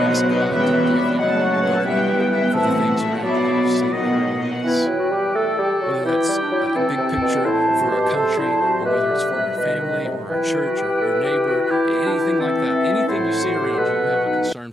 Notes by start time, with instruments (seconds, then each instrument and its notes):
Already playing: double bass section B1, cello section B2, harp B2, bassoon F#3, clarinet B3, oboe F#5, flute section B5
0.06 harp F#3, viola section F#3, violin section D#4 D#5, french horn section C5
0.18 viola section B3, violin section F#4 F#5
0.28 viola section F#3, harp D#4 B4, violin section D#4 D#5, french horn section B4
0.40 viola section B3, violin section F#4 F#5
0.51 double bass section E1, timpani E2, harp E2, cello section E2, viola section G3, clarinet B3, violin section E4 E5, french horn section B4, flute section B5
0.62 viola section B3, violin section G4 G5
0.73 harp G3, viola section G3, violin section E4 E5
0.85 viola section B3, violin section G4 G5, french horn section C5
0.94 viola section G3, harp E4, violin section E4 E5, french horn section D5
1.07 viola section B3, violin section G4 G5
1.17 double bass section F#1, harp F#2, cello section F#2, bassoon F#3, viola section F#3, clarinet A3, violin section D#4 F#5, french horn section D#5, flute section F#5, oboe F#5
1.29 viola section A3, violin section F#4 A5
1.39 viola section F#3, harp A3, violin section D#4 F#5, french horn section C#5
1.51 viola section A3, violin section F#4 A5
1.62 viola section F#3, harp D#4 A4, violin section D#4 F#5, french horn section B4
1.73 viola section A3, violin section F#4 A5
1.85 double bass section G1, harp G2, cello section G2, bassoon E3, viola section G3, clarinet B3, violin section E4 E5, french horn section G4, flute section G5
1.96 viola section B3, violin section G4 G5
2.07 viola section G3, harp G3, violin section E4 E5
2.18 viola section B3, violin section G4 G5, french horn section A4
2.29 viola section G3, harp E4 B4, violin section E4 E5, french horn section B4
2.41 viola section B3, violin section G4 G5
2.52 double bass section A1, harp A2, cello section A2, bassoon E3, viola section A3, clarinet C4, violin section E4 E5, french horn section C5, oboe E5, flute section A5
2.64 viola section C4, violin section F#4 F#5
2.76 harp F#3, viola section A3, violin section E4 E5
2.87 viola section C4, violin section F#4 F#5, french horn section G4
2.98 viola section A3, harp E4 C5, violin section E4 E5, french horn section A4
3.10 viola section C4, violin section F#4 F#5
3.21 double bass section B1, harp B2, cello section B2, viola section F#3, bassoon F#3, clarinet B3, violin section E4 E5, french horn section F#4, oboe D5, flute section B5
3.33 viola section B3, violin section F#4 F#5
3.45 viola section F#3, harp F#3, violin section E4 E5
3.57 viola section B3, violin section F#4 F#5
3.69 viola section F#3, harp E4, violin section E4 E5
3.80 viola section B3, violin section F#4 F#5
3.92 double bass section B1, harp B2, cello section B2, bassoon D#3, viola section F#3, clarinet B3, violin section D#4 D#5, oboe D#5, flute section F#5
4.05 viola section B3, violin section F#4 F#5
4.16 viola section F#3, harp F#3, violin section D#4 D#5
4.28 viola section B3, violin section F#4 F#5
4.39 viola section F#3, harp D#4 B4, violin section D#4 D#5
4.52 viola section B3, violin section F#4 F#5
4.63 bassoon E3, harp E3, clarinet E4, oboe B4, flute section G5
4.87 bassoon F#3, harp E4
4.99 clarinet F#4
5.11 bassoon G3, clarinet G4, harp B4
5.35 bassoon A3, oboe A4, clarinet A4
5.58 bassoon G3, clarinet G4, harp B4
5.81 bassoon F#3, clarinet F#4
6.05 bassoon E3, harp E3, clarinet E4, oboe G4, flute section G5
6.28 bassoon G3, harp E4
6.42 clarinet D4
6.52 bassoon F#3, harp E4 B4, clarinet E4
6.75 bassoon E3, harp E3, clarinet C4, oboe A4
6.98 bassoon C3, harp E4
7.21 bassoon B2, harp E4 A4
7.44 bassoon A2, harp A2, clarinet E4, oboe C5, flute section A5
7.68 bassoon C3, harp F#3
7.80 clarinet F#4
7.90 bassoon B2, harp F#4, clarinet G4
8.13 bassoon C3, clarinet A4, flute section A5
8.37 bassoon D3, clarinet E4, harp F#4
8.61 bassoon C3, harp F#3, clarinet F#4
8.85 harp B2, bassoon B2, clarinet G4, oboe B4, flute section E5
9.09 bassoon D3, harp G3
9.32 bassoon C3, harp E4 B4
9.56 bassoon B2, harp B2, oboe B4, flute section D#5
9.80 bassoon D#3, harp F#3
10.05 bassoon C3, harp D#4 B4
10.29 bassoon E3, harp E3, clarinet E4, oboe B4, flute section G5
10.54 harp E4
10.66 clarinet F#4
10.77 clarinet G4, harp B4
11.01 harp G4, clarinet A4
11.24 clarinet G4
11.47 harp E4, clarinet F#4
11.70 harp E3, clarinet E4, oboe G4, flute section G5
12.06 clarinet D4
12.16 harp E4 B4, clarinet E4
12.39 harp E3, clarinet C4, oboe A4, flute section E5
12.63 harp E4
12.86 harp E4 A4
13.08 bassoon A2, harp A2, clarinet E4, oboe C5, flute section F#5
13.32 harp F#3
13.43 clarinet F#4
13.55 harp F#4 C5, clarinet G4
13.78 bassoon B2, harp B2, clarinet A4, oboe B4, flute section F#5
14.02 harp F#3
14.13 clarinet F#4
14.25 clarinet D#4, harp D#4 B4
14.49 bassoon E3, clarinet E4